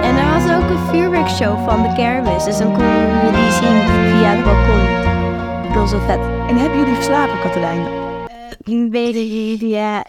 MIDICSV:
0, 0, Header, 1, 7, 480
1, 0, Start_track
1, 0, Key_signature, -5, "minor"
1, 0, Tempo, 549954
1, 48, Time_signature, 2, 2, 24, 8
1, 3888, Tempo, 619835
1, 4848, Tempo, 659341
1, 6725, End_track
2, 0, Start_track
2, 0, Title_t, "Cavaquinho"
2, 0, Program_c, 0, 24
2, 40, Note_on_c, 0, 68, 67
2, 42, Note_on_c, 0, 71, 78
2, 43, Note_on_c, 0, 73, 80
2, 47, Note_on_c, 0, 77, 77
2, 511, Note_off_c, 0, 68, 0
2, 519, Note_off_c, 0, 73, 0
2, 521, Note_on_c, 0, 68, 60
2, 523, Note_off_c, 0, 71, 0
2, 528, Note_off_c, 0, 77, 0
2, 529, Note_on_c, 0, 73, 60
2, 533, Note_on_c, 0, 71, 76
2, 541, Note_on_c, 0, 77, 67
2, 763, Note_off_c, 0, 77, 0
2, 772, Note_off_c, 0, 71, 0
2, 774, Note_on_c, 0, 77, 50
2, 780, Note_off_c, 0, 68, 0
2, 782, Note_off_c, 0, 73, 0
2, 782, Note_on_c, 0, 71, 46
2, 793, Note_on_c, 0, 73, 39
2, 1002, Note_off_c, 0, 73, 0
2, 1002, Note_on_c, 0, 66, 69
2, 1006, Note_off_c, 0, 77, 0
2, 1007, Note_on_c, 0, 70, 78
2, 1009, Note_off_c, 0, 71, 0
2, 1012, Note_on_c, 0, 73, 80
2, 1015, Note_on_c, 0, 78, 85
2, 1471, Note_off_c, 0, 66, 0
2, 1479, Note_off_c, 0, 70, 0
2, 1480, Note_off_c, 0, 73, 0
2, 1482, Note_on_c, 0, 66, 69
2, 1489, Note_on_c, 0, 70, 66
2, 1490, Note_off_c, 0, 78, 0
2, 1490, Note_on_c, 0, 73, 67
2, 1500, Note_on_c, 0, 78, 73
2, 1958, Note_off_c, 0, 70, 0
2, 1963, Note_off_c, 0, 66, 0
2, 1968, Note_off_c, 0, 73, 0
2, 1968, Note_on_c, 0, 67, 80
2, 1969, Note_on_c, 0, 70, 75
2, 1973, Note_off_c, 0, 78, 0
2, 1975, Note_on_c, 0, 75, 94
2, 1981, Note_on_c, 0, 79, 81
2, 2420, Note_off_c, 0, 67, 0
2, 2427, Note_off_c, 0, 70, 0
2, 2429, Note_off_c, 0, 75, 0
2, 2431, Note_on_c, 0, 67, 52
2, 2433, Note_off_c, 0, 79, 0
2, 2438, Note_on_c, 0, 70, 59
2, 2439, Note_on_c, 0, 75, 72
2, 2443, Note_on_c, 0, 79, 61
2, 2899, Note_off_c, 0, 67, 0
2, 2902, Note_on_c, 0, 65, 70
2, 2907, Note_off_c, 0, 70, 0
2, 2909, Note_off_c, 0, 75, 0
2, 2911, Note_off_c, 0, 79, 0
2, 2911, Note_on_c, 0, 69, 74
2, 2912, Note_on_c, 0, 72, 84
2, 2914, Note_on_c, 0, 77, 89
2, 3382, Note_off_c, 0, 69, 0
2, 3385, Note_off_c, 0, 65, 0
2, 3387, Note_off_c, 0, 72, 0
2, 3389, Note_on_c, 0, 65, 69
2, 3393, Note_on_c, 0, 69, 57
2, 3398, Note_off_c, 0, 77, 0
2, 3398, Note_on_c, 0, 72, 61
2, 3402, Note_on_c, 0, 77, 78
2, 3879, Note_off_c, 0, 65, 0
2, 3882, Note_off_c, 0, 69, 0
2, 3883, Note_on_c, 0, 65, 69
2, 3886, Note_off_c, 0, 72, 0
2, 3886, Note_on_c, 0, 70, 68
2, 3890, Note_off_c, 0, 77, 0
2, 3890, Note_on_c, 0, 73, 75
2, 3893, Note_on_c, 0, 77, 79
2, 4344, Note_off_c, 0, 65, 0
2, 4344, Note_off_c, 0, 70, 0
2, 4347, Note_on_c, 0, 65, 58
2, 4347, Note_on_c, 0, 70, 61
2, 4350, Note_off_c, 0, 73, 0
2, 4353, Note_on_c, 0, 73, 60
2, 4357, Note_off_c, 0, 77, 0
2, 4360, Note_on_c, 0, 77, 63
2, 4599, Note_off_c, 0, 77, 0
2, 4602, Note_off_c, 0, 73, 0
2, 4608, Note_off_c, 0, 65, 0
2, 4608, Note_off_c, 0, 70, 0
2, 4609, Note_on_c, 0, 77, 45
2, 4611, Note_on_c, 0, 73, 44
2, 4621, Note_on_c, 0, 70, 41
2, 4803, Note_on_c, 0, 65, 62
2, 4848, Note_off_c, 0, 70, 0
2, 4848, Note_off_c, 0, 77, 0
2, 4849, Note_off_c, 0, 73, 0
2, 4857, Note_on_c, 0, 70, 76
2, 4896, Note_on_c, 0, 73, 70
2, 4934, Note_on_c, 0, 77, 64
2, 6725, Note_off_c, 0, 65, 0
2, 6725, Note_off_c, 0, 70, 0
2, 6725, Note_off_c, 0, 73, 0
2, 6725, Note_off_c, 0, 77, 0
2, 6725, End_track
3, 0, Start_track
3, 0, Title_t, "Violin section"
3, 0, Program_c, 1, 48
3, 0, Note_on_c, 1, 68, 65
3, 784, Note_off_c, 1, 68, 0
3, 2439, Note_on_c, 1, 67, 83
3, 2674, Note_off_c, 1, 67, 0
3, 2687, Note_on_c, 1, 67, 80
3, 2896, Note_off_c, 1, 67, 0
3, 2911, Note_on_c, 1, 77, 94
3, 3165, Note_off_c, 1, 77, 0
3, 3171, Note_on_c, 1, 75, 85
3, 3380, Note_off_c, 1, 75, 0
3, 3395, Note_on_c, 1, 69, 84
3, 3889, Note_off_c, 1, 69, 0
3, 3901, Note_on_c, 1, 73, 81
3, 4586, Note_off_c, 1, 73, 0
3, 4858, Note_on_c, 1, 61, 69
3, 6725, Note_off_c, 1, 61, 0
3, 6725, End_track
4, 0, Start_track
4, 0, Title_t, "Trumpet"
4, 0, Program_c, 2, 56
4, 0, Note_on_c, 2, 65, 83
4, 786, Note_off_c, 2, 65, 0
4, 2438, Note_on_c, 2, 63, 103
4, 2674, Note_off_c, 2, 63, 0
4, 2680, Note_on_c, 2, 63, 90
4, 2900, Note_on_c, 2, 72, 106
4, 2913, Note_off_c, 2, 63, 0
4, 3147, Note_off_c, 2, 72, 0
4, 3152, Note_on_c, 2, 72, 101
4, 3381, Note_on_c, 2, 65, 117
4, 3394, Note_off_c, 2, 72, 0
4, 3883, Note_off_c, 2, 65, 0
4, 3890, Note_on_c, 2, 70, 93
4, 4580, Note_off_c, 2, 70, 0
4, 4846, Note_on_c, 2, 70, 78
4, 6725, Note_off_c, 2, 70, 0
4, 6725, End_track
5, 0, Start_track
5, 0, Title_t, "Violin section"
5, 0, Program_c, 3, 48
5, 46, Note_on_c, 3, 65, 74
5, 50, Note_on_c, 3, 59, 75
5, 52, Note_on_c, 3, 73, 75
5, 1001, Note_off_c, 3, 65, 0
5, 1002, Note_off_c, 3, 59, 0
5, 1004, Note_on_c, 3, 58, 67
5, 1005, Note_on_c, 3, 66, 62
5, 1951, Note_off_c, 3, 73, 0
5, 1955, Note_off_c, 3, 58, 0
5, 1956, Note_off_c, 3, 66, 0
5, 1974, Note_on_c, 3, 70, 83
5, 1977, Note_on_c, 3, 63, 64
5, 1979, Note_on_c, 3, 55, 73
5, 2908, Note_off_c, 3, 70, 0
5, 2910, Note_off_c, 3, 63, 0
5, 2911, Note_off_c, 3, 55, 0
5, 2914, Note_on_c, 3, 65, 76
5, 2917, Note_on_c, 3, 72, 78
5, 2920, Note_on_c, 3, 57, 78
5, 3880, Note_off_c, 3, 72, 0
5, 3881, Note_off_c, 3, 57, 0
5, 3891, Note_on_c, 3, 58, 78
5, 3891, Note_on_c, 3, 73, 73
5, 4830, Note_off_c, 3, 65, 0
5, 4840, Note_off_c, 3, 58, 0
5, 4840, Note_off_c, 3, 73, 0
5, 4857, Note_on_c, 3, 73, 76
5, 4858, Note_on_c, 3, 65, 66
5, 4860, Note_on_c, 3, 58, 69
5, 6725, Note_off_c, 3, 58, 0
5, 6725, Note_off_c, 3, 65, 0
5, 6725, Note_off_c, 3, 73, 0
5, 6725, End_track
6, 0, Start_track
6, 0, Title_t, "Harp"
6, 0, Program_c, 4, 46
6, 0, Note_on_c, 4, 51, 96
6, 0, Note_on_c, 4, 56, 70
6, 0, Note_on_c, 4, 60, 84
6, 53, Note_on_c, 4, 53, 83
6, 91, Note_off_c, 4, 56, 0
6, 92, Note_off_c, 4, 51, 0
6, 301, Note_on_c, 4, 59, 65
6, 354, Note_off_c, 4, 60, 0
6, 778, Note_on_c, 4, 61, 62
6, 1010, Note_on_c, 4, 54, 89
6, 1055, Note_off_c, 4, 53, 0
6, 1261, Note_on_c, 4, 58, 69
6, 1313, Note_off_c, 4, 59, 0
6, 1741, Note_off_c, 4, 61, 0
6, 1745, Note_on_c, 4, 61, 72
6, 1966, Note_on_c, 4, 51, 96
6, 2012, Note_off_c, 4, 54, 0
6, 2218, Note_on_c, 4, 55, 74
6, 2692, Note_off_c, 4, 58, 0
6, 2695, Note_on_c, 4, 58, 80
6, 2914, Note_on_c, 4, 53, 99
6, 2959, Note_off_c, 4, 51, 0
6, 2959, Note_off_c, 4, 55, 0
6, 3175, Note_on_c, 4, 57, 75
6, 3227, Note_off_c, 4, 58, 0
6, 3656, Note_on_c, 4, 60, 71
6, 3708, Note_off_c, 4, 61, 0
6, 3880, Note_off_c, 4, 53, 0
6, 3890, Note_on_c, 4, 53, 85
6, 4129, Note_on_c, 4, 58, 74
6, 4176, Note_off_c, 4, 57, 0
6, 4616, Note_on_c, 4, 61, 69
6, 4663, Note_off_c, 4, 60, 0
6, 4797, Note_off_c, 4, 53, 0
6, 4806, Note_on_c, 4, 53, 80
6, 4832, Note_off_c, 4, 58, 0
6, 4835, Note_on_c, 4, 58, 75
6, 4863, Note_off_c, 4, 61, 0
6, 4866, Note_on_c, 4, 61, 70
6, 4894, Note_on_c, 4, 70, 84
6, 6725, Note_off_c, 4, 53, 0
6, 6725, Note_off_c, 4, 58, 0
6, 6725, Note_off_c, 4, 61, 0
6, 6725, Note_off_c, 4, 70, 0
6, 6725, End_track
7, 0, Start_track
7, 0, Title_t, "Upright bass"
7, 0, Program_c, 5, 32
7, 44, Note_on_c, 5, 37, 86
7, 357, Note_off_c, 5, 37, 0
7, 535, Note_on_c, 5, 41, 91
7, 847, Note_off_c, 5, 41, 0
7, 1008, Note_on_c, 5, 42, 77
7, 1322, Note_off_c, 5, 42, 0
7, 1484, Note_on_c, 5, 41, 91
7, 1797, Note_off_c, 5, 41, 0
7, 1964, Note_on_c, 5, 39, 72
7, 2273, Note_off_c, 5, 39, 0
7, 2439, Note_on_c, 5, 39, 103
7, 2747, Note_off_c, 5, 39, 0
7, 2916, Note_on_c, 5, 41, 86
7, 3227, Note_off_c, 5, 41, 0
7, 3387, Note_on_c, 5, 41, 112
7, 3711, Note_off_c, 5, 41, 0
7, 3882, Note_on_c, 5, 34, 92
7, 4185, Note_off_c, 5, 34, 0
7, 4350, Note_on_c, 5, 41, 94
7, 4674, Note_off_c, 5, 41, 0
7, 4851, Note_on_c, 5, 34, 77
7, 6725, Note_off_c, 5, 34, 0
7, 6725, End_track
0, 0, End_of_file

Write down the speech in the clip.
En er was ook een vuurwerkshow van de kermis, dus dan konden we die zien via het balkon. Dat was wel vet. En hebben jullie geslapen, Katelijn? Uh, weet ik niet, ja.